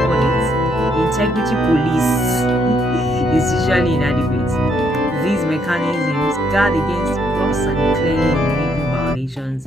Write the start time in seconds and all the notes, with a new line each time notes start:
Already playing: C2 C3
0.09 A3 B4
0.29 A3 E4
0.49 E3
0.70 A3 E4
0.91 A3 A4
1.12 A3 E4
1.35 B1 B2 G4
1.53 B3 D#4
1.75 B3
1.95 B3 D#4
2.16 F#3 F#4
2.37 B3 D#4
2.60 B3
2.81 B3 D#4
3.03 F#1 F#2
3.24 B3 D#4
3.44 F#3
3.66 B3 D#4
3.86 B3
4.06 B3 D#4
4.28 F#3
4.50 B3 D#4
4.69 D2 D3 A4
4.91 C4 D4
5.11 C4 B4
5.32 C4 D4
5.53 F#3
5.72 C4 D4
5.92 C4 C5
6.13 C4 D4 A4
6.33 G1 G2 B4
6.55 B3 D4
6.75 G3
6.95 B3 D4
7.15 D3 A4
7.34 B3 D4
7.54 G3 G4
7.75 B3 D4 A4
7.94 E1 E2 B4
8.16 B3 E4 C5
8.33 G#3 D5
8.54 B3 E4
8.73 B2
8.94 B3 E4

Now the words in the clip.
audits, the integrity police is usually inadequate. These mechanisms guard against gross and clearly illegal violations